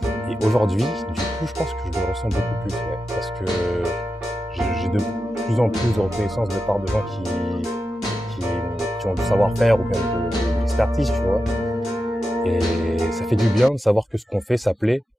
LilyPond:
<<
  \new Staff \with { instrumentName = "Upright piano" } { \time 12/8 \key g \minor \tempo 4. = 53 <f' a' bes' d''>8 <f' a' bes' c''>8 <f' a' bes' d''>8 <f' a' bes' d''>8 <f' a' bes' f''>8 <f' a' bes' f''>8 <f' a' bes' d''>8 <f' a' bes' d''>8 <f' a' bes' d''>8 <f' a' bes' d''>8 <f' a' bes' d''>8 <f' a' bes' d''>8 | <f' a' bes' f''>8 <f' a' bes' d''>8 <f' a' bes' d''>8 <f' a' bes' c''>8 <f' a' bes' f''>8 <f' a' bes' d''>8 <f' a' bes' c''>8 <f' a' bes' d''>8 <f' a' bes' c''>8 <f' a' bes' c''>8 <f' a' bes' d''>8 <f' a' bes' d''>8 | <f' a' bes' d''>8 <f' a' bes' c''>8 <f' a' bes' c''>8 <f' a' bes' d''>8 <f' a' bes' d''>8 <f' a' bes' d''>8 <f' a' bes' d''>8 <f' a' bes' c''>8 <f' a' bes' d''>8 <f' a' bes' d''>8 <f' a' bes' f''>8 <f' a' bes' d''>8 | }
  \new Staff \with { instrumentName = "Tonewheel organ" } { \time 12/8 \key g \minor r1. | r8 <e' f'>16 d'16 f'16 d'16 <e' f'>16 d'16 f'16 d'16 f'16 d'16 f'16 d'16 <a bes>4 r4. | r8 c''8 f''8 <cis'' d''>8 d''4 bes'4 bes'8 r4 <e' f'>8 | }
  \new Staff \with { instrumentName = "Tonewheel organ" } { \time 12/8 \key g \minor <a bes f'>4. r1 r8 | <a bes f'>4. r1 r8 | <bes f' a'>1. | }
  \new Staff \with { instrumentName = "Upright bass" } { \clef bass \time 12/8 \key g \minor d,4. c,4. bes,,4. a,,4. | g,,4. f,,4. g,,4. a,,4. | bes,,4. c,4. d,4. f,4. | }
  \new DrumStaff \with { instrumentName = "Drums" } \drummode { \time 12/8 <hh bd>8 hh8 hh8 <hh sn>8 hh8 hh8 <hh bd>8 hh8 hh8 <hh sn>8 hh8 hh8 | <hh bd>8 hh8 hh8 <hh sn>8 hh8 hh8 <hh bd>8 hh8 hh8 <hh sn>8 hh8 hh8 | <hh bd>8 hh8 <hh sn>8 <hh sn>8 hh8 <hh bd>8 <hh bd>8 hh8 hh8 <hh sn>8 hh8 sn16 sn16 | }
>>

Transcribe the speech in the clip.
Et aujourd'hui, du coup, je pense que je le ressens beaucoup plus, ouais, parce que j'ai de plus en plus de reconnaissance de part de gens qui qui, ont du savoir-faire ou bien de l'expertise, tu vois. Et ça fait du bien de savoir que ce qu'on fait, ça plaît,